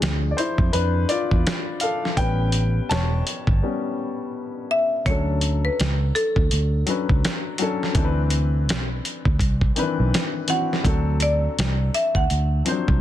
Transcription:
Already playing: F3 D4 G#4
0.02 D2, snare, closed hi-hat
0.31 D5
0.37 E4 C5, closed hi-hat
0.58 F2, kick
0.73 F2 D4 B4, closed hi-hat
1.09 F4 D5, closed hi-hat
1.31 E2, kick
1.47 snare, closed hi-hat
1.80 A4 F5, closed hi-hat
2.05 snare
2.17 A1 G3 B3 C#4 B4 G5, kick, closed hi-hat
2.52 closed hi-hat
2.89 E1 C#5 A5, snare, closed hi-hat
3.27 closed hi-hat
3.47 G1, kick
3.63 G3 B3 C#4
4.71 E5
5.06 D2 F#3 C#4 D4 A4 C#5, kick, closed hi-hat
5.41 closed hi-hat
5.65 B4
5.80 C#2, snare, closed hi-hat
6.15 A4, closed hi-hat
6.36 D2, kick
6.51 D2, closed hi-hat
6.86 F#3 C#4 D4 B4, closed hi-hat
7.09 C#2, kick
7.25 snare, closed hi-hat
7.58 F#3 C#4 D4, closed hi-hat
7.62 A4
7.83 snare
7.95 D2 E3 C4 D4 A4, kick, closed hi-hat
8.04 B4
8.30 closed hi-hat
8.69 B1, snare, closed hi-hat
9.05 closed hi-hat
9.25 D2, kick
9.39 C2, kick, closed hi-hat
9.61 kick
9.76 D#3 C4 D4 B4, closed hi-hat
9.82 E3
9.99 B1
10.14 snare, closed hi-hat
10.48 E3 C4 D4 F#4 F#5, closed hi-hat
10.73 snare
10.83 D2 F#3 C4 D4 A4, kick, closed hi-hat
11.20 D5, closed hi-hat
11.59 C2, snare, closed hi-hat
11.94 E5, closed hi-hat
12.15 D2 F#5, kick
12.30 D2, closed hi-hat
12.65 F3 C4 D4 C5, closed hi-hat
12.71 F#3
12.88 C2, kick

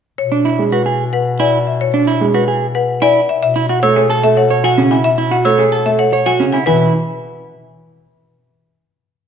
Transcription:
0.18 B2 C#5
0.32 D4
0.45 E4
0.59 G#3
0.72 F#4 B4
0.86 G#4
1.13 B4 F#5
1.40 E4 D5 G#5
1.67 E5
1.81 C#5
1.94 D4
2.07 E4
2.21 G#3
2.34 F#4 B4
2.48 G#4
2.75 B4 F#5
3.02 E4 D5 G#5
3.29 E5
3.42 B2 E5
3.56 E4
3.69 F#4 F#5
3.83 A3 C#5 E6
3.96 G#4 C#5
4.10 A4 A5
4.24 A3 E5
4.37 C#5 F#5
4.51 C#5
4.64 F#4 F#5 G#5
4.78 C#3 C#4
4.91 E4 G#5
5.04 E5
5.18 E4
5.31 F#4 F#5
5.45 A3 C#5 E6
5.58 G#4 C#5
5.72 A4 A5
5.86 A3 E5
5.99 C#5 F#5
6.13 C#5
6.26 F#4 F#5 G#5
6.40 C#3 C#4
6.52 E4 G#5
6.66 B2 E3 E4 B4 G#5

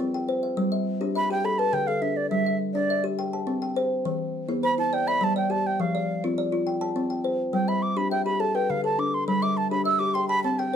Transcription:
Already playing: F5 G5
0.00 C4
0.14 G5
0.29 C5
0.43 F5
0.57 G3
0.72 E5
1.01 D4 G4
1.15 E5 B5
1.30 G4 G5
1.44 A4 B5
1.58 B4 A5
1.73 D3 G5
1.87 A4 F5
2.02 D4 E5
2.17 D5
2.30 G3 E5
2.46 E5
2.73 D4 D5
2.90 E5
3.04 G4
3.19 G5
3.33 A5
3.47 C4
3.62 G5
3.76 C5
4.05 E3
4.49 B3 E4
4.63 C5 B5
4.78 E4 A5
4.93 D5 G5
5.07 E5 B5
5.21 G3 A5
5.36 D5 G5
5.50 G4 A5
5.67 G5
5.80 F3 F5
5.95 D5
6.24 C4 F4
6.38 D5
6.52 F4
6.67 G5
6.81 A5
6.96 C4
7.10 G5
7.24 C5
7.53 G3 G5
7.68 E5 B5
7.82 D6
7.97 D4 G4 B5
8.11 E5 G5
8.25 G4 B5
8.40 A4 A5
8.55 B4 G5
8.70 D3 F5
8.84 A4 A5
8.99 D4 D6
9.14 C6
9.27 G3 B5
9.42 E5 D6
9.57 A5
9.71 D4 G4 B5
9.85 E5 E6
9.99 G4 D6
10.14 G5 C6
10.28 A5 B5
10.44 C4 A5
10.59 G5

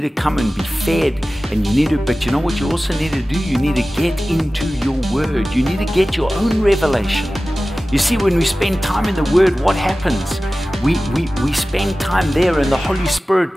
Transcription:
0.17 G2 G3, kick, closed hi-hat
0.28 G1 G3, closed hi-hat
0.38 G1 D4, closed hi-hat, open hi-hat
0.49 G1
0.59 G3, kick, snare, closed hi-hat
0.70 G1 D#4, snare
0.80 G1 G#3, closed hi-hat, open hi-hat
0.91 G1 G3
1.02 kick, closed hi-hat
1.12 G1
1.23 G1 D4, kick, closed hi-hat, open hi-hat
1.34 G1
1.43 kick, snare, closed hi-hat
1.55 G1, closed hi-hat
1.65 G1 G3, closed hi-hat, open hi-hat
1.76 G1
1.86 G3, kick, closed hi-hat
1.97 G1 G3
2.07 G1 D4, kick, closed hi-hat, open hi-hat
2.18 G1
2.28 G3, kick, snare, closed hi-hat
2.39 G1 D#4
2.49 G1 G#3, snare, closed hi-hat, open hi-hat
2.60 G1 G3
2.70 kick, closed hi-hat
2.81 G1, closed hi-hat
2.92 G1 D4, snare, closed hi-hat, open hi-hat
3.03 G1
3.13 kick, snare, closed hi-hat
3.24 G1
3.34 G1 G3, closed hi-hat, open hi-hat
3.45 G1, closed hi-hat
3.55 G3, kick, closed hi-hat
3.66 G1 G3, closed hi-hat
3.76 G1 D4, closed hi-hat, open hi-hat
3.87 G1
3.97 G3, kick, snare, closed hi-hat
4.08 G1 D#4, snare
4.18 G1 G#3, closed hi-hat, open hi-hat
4.29 G1 G3
4.40 kick, closed hi-hat
4.51 G1
4.60 G1 D4, kick, closed hi-hat, open hi-hat
4.72 G1
4.81 kick, snare, closed hi-hat
4.93 G1, closed hi-hat
5.03 G1 G3, closed hi-hat, open hi-hat
5.14 G1
5.24 G3, kick, closed hi-hat
5.35 G1 G3
5.45 G1 D4, kick, closed hi-hat, open hi-hat
5.56 G1
5.66 G3, kick, snare, closed hi-hat
5.77 G1 D#4
5.87 G1 G#3, snare, closed hi-hat, open hi-hat
5.98 G1 G3
6.09 kick, closed hi-hat
6.20 G1, closed hi-hat
6.30 G1 G3, snare, closed hi-hat, open hi-hat
6.41 G1
6.51 G3, kick, snare, closed hi-hat
6.62 G1 G#3
6.72 G1 G4, closed hi-hat, open hi-hat
6.83 G1 G3, closed hi-hat
6.93 G3, kick, closed hi-hat
7.04 G1 G3, closed hi-hat
7.14 G1 D4, closed hi-hat, open hi-hat
7.25 G1, closed hi-hat
7.35 G3, kick, snare, closed hi-hat
7.46 G1 D#4, snare, closed hi-hat
7.56 G1 G#3, closed hi-hat, open hi-hat
7.67 G1, closed hi-hat
7.78 kick, closed hi-hat
7.89 G1, closed hi-hat
7.99 G1 D4, kick, closed hi-hat, open hi-hat
8.10 G1, closed hi-hat
8.19 G3, kick, snare, closed hi-hat
8.31 G1, closed hi-hat
8.41 G1 G3, closed hi-hat, open hi-hat
8.52 G1, closed hi-hat
8.62 G3, kick, closed hi-hat
8.73 G1 G3, closed hi-hat
8.83 G1 D4, kick, closed hi-hat, open hi-hat
8.94 G1, closed hi-hat
9.04 G3, kick, snare, closed hi-hat
9.15 G1 D#4, closed hi-hat
9.25 G1 G#3, snare, closed hi-hat, open hi-hat
9.36 G1, closed hi-hat
9.47 kick, closed hi-hat
9.57 G1, closed hi-hat
9.68 G1 D4, snare, closed hi-hat, open hi-hat
9.79 G1, closed hi-hat
9.89 G3, kick, snare, closed hi-hat
10.00 G1, closed hi-hat
10.10 G1 G3, closed hi-hat, open hi-hat
10.21 G1, closed hi-hat
10.31 G3, kick, closed hi-hat
10.42 G1 G3, closed hi-hat
10.52 G1 D4, closed hi-hat, open hi-hat
10.63 G1, closed hi-hat
10.73 G3, kick, snare, closed hi-hat
10.84 G1 D#4, snare, closed hi-hat
10.94 G1 G#3, closed hi-hat, open hi-hat
11.05 G1, closed hi-hat
11.16 kick, closed hi-hat
11.27 G1, closed hi-hat
11.36 G1 D4, kick, closed hi-hat, open hi-hat
11.48 G1, closed hi-hat
11.58 G3, kick, snare, closed hi-hat
11.69 G1, closed hi-hat
11.79 G1 G3, closed hi-hat, open hi-hat
11.90 G1, closed hi-hat
12.00 G3, kick, closed hi-hat, noise sweep
12.11 G1 G3, closed hi-hat
12.21 G1 D4, kick, closed hi-hat, open hi-hat
12.32 G1, closed hi-hat
12.41 G3, kick, snare, closed hi-hat
12.53 G1 D#4, closed hi-hat
12.63 G1 G#3, closed hi-hat, open hi-hat
12.75 G1, closed hi-hat
12.85 kick, closed hi-hat
12.96 G1, closed hi-hat
13.05 G1 D4, closed hi-hat, open hi-hat

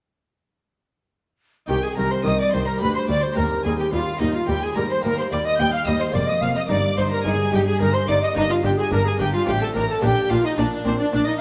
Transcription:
1.66 C2 D#3 D#4 G4 G5
1.83 G#4 G#5
1.97 C2 D#3 A#4 A#5
2.11 C5 C6
2.25 C2 D#3 D#5 D#6
2.40 D5 D6
2.53 C2 D#3 C5 C6
2.67 A#4 A#5
2.77 D2 G3 D4 G4 B5
2.82 D2 B4
2.94 C5 C6
3.07 D2 G3 D5 D6
3.22 C5 C6
3.34 D#2 G3 C4 G4 A#4 A#5
3.38 D#2
3.64 D#2 G3 G#4 G#5
3.79 G4 G5
3.92 D#2 G3 F4 F5
4.20 D#2 G3 D#4 D#5
4.33 F4 F5
4.47 D#2 G3 G4 G5
4.61 G#4 G#5
4.75 D#2 G3 A#4 A#5
4.89 C5 C6
5.01 D#2 G3 A#3 G4 A#4 A#5
5.17 C5 C6
5.31 D#2 G3 D5 D6
5.45 D#5 D#6
5.59 D#2 G3 G5 G6
5.73 F5 F6
5.86 D#2 G3 D#5 D#6
6.00 C5 C6
6.09 G#3 A#3 F4
6.14 F1 F2 A#3 D5 D6
6.27 D#5 D#6
6.41 F1 F2 A#3 F5 F6
6.56 D#5 D#6
6.66 G1 G2 A#3 D#4 D5 D6
6.97 G1 G2 D#4 C5 C6
7.11 A#4 A#5
7.25 G1 G2 D#4 G#4 G#5
7.53 G1 G2 D#4 G4 G5
7.66 G#4 G#5
7.80 G1 G2 D#4 A#4 A#5
7.93 C5 C6
8.08 G1 G2 D#4 D5 D6
8.22 D#5 D#6
8.34 G1 G2 A#3 D4 D#4 D#5
8.49 F4 F5
8.63 G1 G2 D4 G4 G5
8.77 G#4 G#5
8.91 G1 G2 D4 A#4 A#5
9.05 G#4 G#5
9.18 G1 G2 D4 G4 G5
9.33 F4 F5
9.44 A2 C4 D4 G4
9.48 A1 G4 G5
9.61 A4 A5
9.75 A1 A2 D4 A#4 A#5
9.89 A4 A5
10.00 A#1 A#2 A#3 D4 G4 G5
10.04 G4
10.30 A#1 A#2 D4 F4 F5
10.44 D#4 D#5
10.57 A#1 A#2 D4 D5
10.85 A#1 A#2 C4 D4 C5
10.99 D4 D5
11.12 A#1 A#2 D4 D5
11.26 D#4 D#5

